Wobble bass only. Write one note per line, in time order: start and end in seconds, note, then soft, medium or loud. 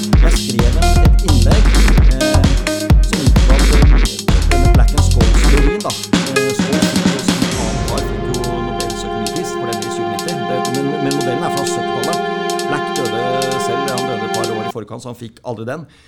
0.13 0.35 F1 loud
1.65 1.86 G1 loud
1.88 2.09 F1 loud
3.50 3.71 G1 loud
3.73 3.81 G#1 loud
3.82 4.04 F1 loud
5.34 5.55 G1 loud
5.57 5.67 F1 loud